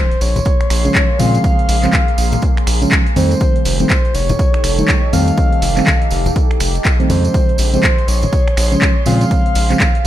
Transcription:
Already playing: ambient pad A#3 G#4 C6, soft synth lead C5, impact
0.11 closed hi-hat
0.21 analog synth bass A#1, soft synth lead C#5, open hi-hat, tambourine
0.36 closed hi-hat, tambourine, high conga, low conga
0.45 kick, closed hi-hat, tambourine
0.61 finger snap, closed hi-hat
0.70 analog synth bass A#1, finger snap, open hi-hat, tambourine
0.85 fm electric piano C#3 F3 G#3 C#4, closed hi-hat, tambourine
0.95 kick, clap, closed hi-hat, tambourine
1.19 analog synth bass A#2, fm electric piano C#3 F3 G#3 C4, soft synth lead F5, open hi-hat, tambourine, high conga
1.34 closed hi-hat, tambourine
1.44 soft synth lead F5, kick, closed hi-hat, tambourine
1.59 closed hi-hat
1.69 analog synth bass A#1, open hi-hat, tambourine
1.83 fm electric piano C#3 F3 G#3 C4, clap, closed hi-hat, tambourine
1.93 kick, clap, closed hi-hat, tambourine, high conga
2.08 closed hi-hat
2.18 analog synth bass A#1, open hi-hat, tambourine
2.32 closed hi-hat, tambourine, high conga, low conga
2.42 kick, closed hi-hat, tambourine
2.57 finger snap, closed hi-hat
2.67 analog synth bass A#1, finger snap, open hi-hat, tambourine
2.82 fm electric piano C#3 F3 G#3 C#4, closed hi-hat, tambourine
2.91 kick, clap, closed hi-hat, tambourine
3.07 closed hi-hat
3.16 analog synth bass F2, fm electric piano D#3 G3 A3 C4, ambient pad D#4 G4 A4, soft synth lead C5, open hi-hat, tambourine, high conga
3.31 closed hi-hat, tambourine
3.40 kick, closed hi-hat, tambourine
3.56 closed hi-hat
3.65 analog synth bass F1, open hi-hat, tambourine
3.80 fm electric piano D#3 G3 A3 C4, soft synth lead C5, tambourine
3.90 kick, clap, closed hi-hat, tambourine, high conga
4.05 closed hi-hat
4.14 analog synth bass F1, soft synth lead C#5, open hi-hat, tambourine
4.29 closed hi-hat, tambourine, high conga, low conga
4.39 kick, closed hi-hat, tambourine
4.54 finger snap, closed hi-hat
4.64 analog synth bass F1, finger snap, open hi-hat, tambourine
4.79 fm electric piano D#3 G3 A3 D#4, closed hi-hat, tambourine
4.88 kick, clap, closed hi-hat, tambourine
5.13 analog synth bass F2, fm electric piano D#3 G3 A3 C4, soft synth lead F5, open hi-hat, tambourine, high conga
5.27 closed hi-hat, tambourine
5.37 soft synth lead F5, kick, closed hi-hat, tambourine
5.52 closed hi-hat
5.62 analog synth bass F1, open hi-hat, tambourine
5.77 fm electric piano D#3 G3 A3 C4, clap, closed hi-hat, tambourine
5.87 kick, clap, closed hi-hat, tambourine, high conga
6.02 closed hi-hat
6.11 analog synth bass F1, open hi-hat, tambourine
6.26 closed hi-hat, tambourine, high conga, low conga
6.36 kick, closed hi-hat, tambourine
6.51 finger snap, closed hi-hat
6.60 analog synth bass F1, finger snap, open hi-hat, tambourine
6.75 closed hi-hat, tambourine
6.85 kick, clap, closed hi-hat, tambourine
7.00 fm electric piano D#3 G3 A3 C4, closed hi-hat
7.10 analog synth bass F2, fm electric piano C#3 F3 G#3 C4, soft synth lead C5, open hi-hat, tambourine, high conga
7.25 closed hi-hat, tambourine
7.34 ambient pad G#4 C6, kick, closed hi-hat, tambourine
7.49 closed hi-hat
7.58 analog synth bass A#1, open hi-hat, tambourine
7.74 fm electric piano C#3 F3 G#3 C4, soft synth lead C5, closed hi-hat, tambourine
7.83 kick, clap, closed hi-hat, high conga
7.98 closed hi-hat
8.08 analog synth bass A#1, soft synth lead C#5, open hi-hat, tambourine
8.22 closed hi-hat, tambourine, high conga, low conga
8.33 kick, closed hi-hat, tambourine
8.48 finger snap, closed hi-hat
8.57 analog synth bass A#1, finger snap, open hi-hat, tambourine
8.72 fm electric piano C#3 F3 G#3 C#4, closed hi-hat, tambourine
8.82 kick, clap, closed hi-hat, tambourine
9.06 analog synth bass A#2, fm electric piano C#3 F3 G#3 C4, soft synth lead F5, open hi-hat, tambourine, high conga
9.21 closed hi-hat, tambourine
9.31 ambient pad G4, soft synth lead F5, kick, closed hi-hat, tambourine
9.46 closed hi-hat
9.55 analog synth bass A#1, open hi-hat, tambourine
9.70 fm electric piano C#3 F3 G#3 C4, clap, closed hi-hat, tambourine
9.80 kick, clap, closed hi-hat, tambourine, high conga
9.95 closed hi-hat

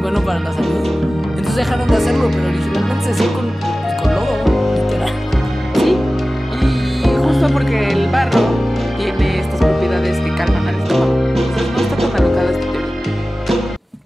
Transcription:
Already playing: fm bass D#2, upright piano D#3 G#3 A#3 D#4 G#4 A#4, tonewheel organ G#3 A#3 D#4 A#4, trumpet A#4
0.16 fm bass F2, kick, closed hi-hat
0.57 fm bass D#2, upright piano D#3 G3 A#3 D#4 G4 A#4, tonewheel organ G3 A#3 D#4 A#4, snare
0.83 snare
1.02 tonewheel organ G5, high tom
1.23 mid tom
1.44 fm bass C#2, tonewheel organ D#5, mid tom
1.67 floor tom
1.87 fm bass D#2, upright piano D#3 A#3 C#4 D#4 G#4 A#4, tonewheel organ C#4 D#4 G#4 A#4, kick, crash
2.32 ride
2.74 fm bass G2, ride
3.17 snare, clap, ride
3.61 upright piano G#5, snare, ride
3.83 upright piano F5
4.04 fm bass G1, upright piano D#5, kick, ride
4.26 upright piano C#5
4.45 fm bass G#1, upright piano G#2 C4 D#4 F#4 G#4 A#4, tonewheel organ G#3 D#4 F#4 B4, kick, ride
4.52 tonewheel organ C5, upright piano C5
4.91 ride
5.32 fm bass C2, kick, ride
5.73 fm bass C2, upright piano C3 C4 D#4 F#4 G#4 A#4, tonewheel organ G#3 D#4 F#4 C5, snare, clap, ride
5.82 upright piano C5
6.19 ride
6.62 fm bass C2, kick, ride
7.03 fm bass C#2, upright piano C#3 C4 C#4 F4 G#4 C5, tonewheel organ C#3 G#3 F4 C5, kick, ride
7.48 ride
7.90 fm bass F2, ride
8.32 fm bass A#1, upright piano A#2 C4 D4 G4 G#4 A#4, tonewheel organ G#3 D4 C5 G5, snare, clap, ride
8.76 snare, ride
9.19 fm bass D2, kick, ride
9.60 fm bass D#2, upright piano D#3 A#3 D#4 G4 A#4 D#5, tonewheel organ A#3 D#4 G4 D#5, kick, ride
10.05 ride
10.47 fm bass G2, kick, ride
10.89 fm bass C2, upright piano C3 C4 E4 G4 A#4 C5, tonewheel organ A#3 E4 G4 B4, snare, clap
10.99 tonewheel organ C5
11.35 snare
11.56 snare
11.77 fm bass G1, snare
11.98 snare
12.17 fm bass F1, tonewheel organ G#3 D#4 F4 C5, upright piano C4 D#4 F4 G#4 C5, kick, ride
12.62 ride
13.04 fm bass G#1, ride
13.46 snare, clap, ride

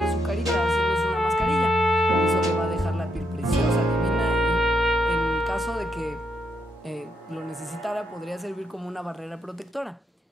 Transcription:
Already playing: upright bass D#2, grand piano F3 A#3 D#4 F4 C#5, trumpet G#4
0.45 trumpet A#4, snare, hi-hat pedal
1.14 trumpet A4
1.40 upright bass F2, brush sweep
2.09 grand piano F#3 C4 D#4
2.13 grand piano F4 A4
2.43 snare, hi-hat pedal
2.78 upright bass F#2
3.15 upright bass F2
3.43 grand piano A#2
3.48 grand piano F3
3.52 upright bass A#1, grand piano C#4, kick, crash
3.57 grand piano D#4, trumpet A#4
3.64 grand piano G#4
3.68 grand piano C5
4.31 cymbal swell

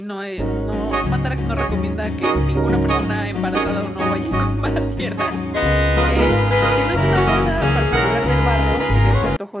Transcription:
0.38 upright bass G#1, steel-string acoustic guitar G#2 F#3 C#4 D#4, grand piano C#4 D#4 F#4 A#4
0.72 steel-string acoustic guitar G#2 F#3 C#4 D#4
0.91 trumpet section F#4 G#4 C#5 D#5
1.04 upright bass C#2, steel-string acoustic guitar G#2 F#3 C#4 D#4
1.37 steel-string acoustic guitar G#2 F#3 C#4 D#4
1.57 trumpet section F#4 G#4 C#5 D#5
1.69 upright bass D#2, steel-string acoustic guitar G#2 F#3 C#4 D#4
2.03 steel-string acoustic guitar G#2 F#3 C#4 D#4
2.22 grand piano C#4 D#4 F#4 A#4, trumpet section F#4 G#4 C#5 D#5, muted upright bass stroke
2.35 upright bass C#2, steel-string acoustic guitar G#2 F#3 C#4 D#4
2.55 grand piano C#4 D#4 F#4 A#4
2.68 steel-string acoustic guitar G#2 F#3 C#4 D#4
2.88 trumpet section F#4 G#4 C#5 D#5
3.00 upright bass G#1, steel-string acoustic guitar G#2 F#3 C#4 D#4
3.34 steel-string acoustic guitar G#2 F#3 C#4 D#4
3.54 grand piano C#4 D#4 F#4 A#4, trumpet section F#4 G#4 C#5 D#5
3.66 upright bass D#2, steel-string acoustic guitar G#2 F#3 C#4 D#4
3.99 steel-string acoustic guitar G#2 F#3 C#4 D#4, trumpet section F#4 G#4 C#5 D#5
4.31 upright bass G#1, steel-string acoustic guitar G#2 F#3 C#4 D#4, trumpet section F#4 G#4 C#5 D#5
4.64 steel-string acoustic guitar G#2 F#3 C#4 D#4, grand piano C#4 D#4 F#4 A#4
4.97 upright bass D#2, steel-string acoustic guitar G#2 F#3 C#4 D#4
5.17 trumpet section F#4 G#4 C#5 D#5
5.30 steel-string acoustic guitar G#2 F#3 C#4 D#4
5.54 saxophone section B3 F4 G#4 D#5
5.62 upright bass C#2, steel-string acoustic guitar C#3 B3 F4 A#4
5.96 steel-string acoustic guitar C#3 B3 F4 A#4, trumpet section F4 A#4 B4 D#5
6.15 grand piano G#3 B3 D#4 F4 A#4, saxophone section G#3 D#4 F4 B4
6.28 upright bass G#1, steel-string acoustic guitar C#3 B3 F4 A#4
6.50 saxophone section G#3 D#4 F4 B4
6.61 steel-string acoustic guitar C#3 B3 F4 A#4, trumpet section F4 A#4 B4 D#5
6.93 upright bass F#1, steel-string acoustic guitar F#2 E3 A#3 D#4, saxophone section G#3 C#4 E4 A#4
7.15 saxophone section E3 A#3 C#4 F#4
7.26 steel-string acoustic guitar F#2 E3 A#3 D#4, trumpet section E4 G#4 A#4 D#5
7.58 upright bass C#2, steel-string acoustic guitar F#2 E3 A#3 D#4, saxophone section E3 A#3 C#4 G#4
7.91 upright bass B1, steel-string acoustic guitar F#2 E3 A#3 D#4, saxophone section G#3 C#4 E4 A#4, trumpet section E4 G#4 A#4 F#5
8.23 upright bass C#2, steel-string acoustic guitar C#3 B3 F4 A#4, saxophone section G#3 D#4 F4 B4
8.57 steel-string acoustic guitar C#3 B3 F4 A#4
8.77 saxophone section G#3 D#4 F4 B4, muted upright bass stroke
8.89 upright bass G#1, steel-string acoustic guitar C#3 B3 F4 A#4, saxophone section G#3 D#4 F4 A#4
9.12 saxophone section B3 F4 G#4 C#5
9.22 upright bass F#1, steel-string acoustic guitar C#3 B3 F4 A#4, saxophone section G#3 D#4 F4 B4

